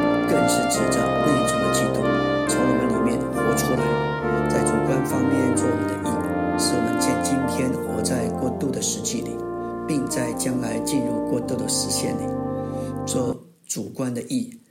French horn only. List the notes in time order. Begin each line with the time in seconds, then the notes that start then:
Already playing: D4
0.75 C4
1.17 A#3
1.60 C4
2.04 D4
2.47 D#4
2.91 C4
3.34 A#3
4.21 F4
5.11 D#4
6.04 D4
9.20 F4
10.09 D#4
10.32 C4
10.53 D4
11.41 C4
13.17 A#3